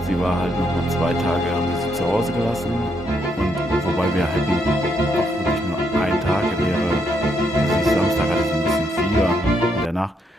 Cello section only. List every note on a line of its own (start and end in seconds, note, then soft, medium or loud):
0.00 3.03 F2 soft
3.07 3.13 D2 medium
3.23 3.29 D2 soft
3.39 3.45 D2 soft
3.55 3.61 D2 medium
3.71 3.77 D2 soft
3.87 3.93 D2 medium
4.03 4.09 D2 soft
4.19 4.25 D2 soft
4.35 4.41 D2 medium
4.50 4.56 D2 soft
4.65 4.72 D2 medium
4.82 4.89 D2 soft
4.98 5.04 D2 soft
5.13 5.20 D2 medium
5.46 5.52 D2 medium
5.78 5.84 D2 medium
5.93 6.00 D2 medium
6.10 6.16 D2 soft
6.26 6.32 D2 medium
6.42 6.48 D2 soft
6.58 6.64 D2 soft
6.74 6.80 D2 medium
6.90 6.97 D2 soft
7.07 7.13 D2 medium
7.22 7.28 D2 soft
7.38 7.45 D2 soft
7.55 7.61 D2 medium
7.70 7.77 D2 soft
7.87 7.93 D2 medium
8.03 8.09 D2 soft
8.18 8.24 D2 soft
8.35 8.41 D2 medium
8.66 8.72 D2 medium
8.98 9.04 D2 soft
9.14 9.20 D2 medium
9.30 9.36 D2 soft
9.46 9.52 A#2 medium
9.62 9.68 A#2 soft
9.78 9.84 A#2 soft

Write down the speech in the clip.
Sie war halt noch mal zwei Tage, haben wir sie zu Hause gelassen. Und wobei wir hätten auch wirklich nur einen Tag, er wäre, also sie ist Samstag hatte sie ein bisschen Fieber in der Nacht.